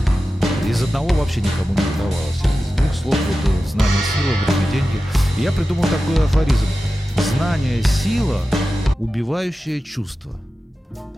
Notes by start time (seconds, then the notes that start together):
0.07 F#2, kick, open hi-hat
0.41 F#1, snare, open hi-hat
0.74 A1, open hi-hat
1.09 E1, kick, open hi-hat
1.43 E1, snare, open hi-hat
1.76 D2, snare, open hi-hat
2.10 E1, open hi-hat
2.44 F#1, kick, open hi-hat
2.78 E1, kick, open hi-hat
3.11 D2, snare, open hi-hat
3.30 snare
3.46 kick, open hi-hat
3.79 F#1, kick, crash
4.14 F#1
4.47 F#1, snare, open hi-hat
4.81 F#1
5.14 F#1, kick, open hi-hat
5.48 F#1
5.82 F#1, snare, open hi-hat
6.16 F#1, kick
6.33 kick
6.49 G1, kick, open hi-hat
6.84 G1
7.16 G1, snare, open hi-hat
7.51 G1
7.84 G1, kick, open hi-hat
8.18 B1
8.52 G1, snare, open hi-hat
8.86 G1, kick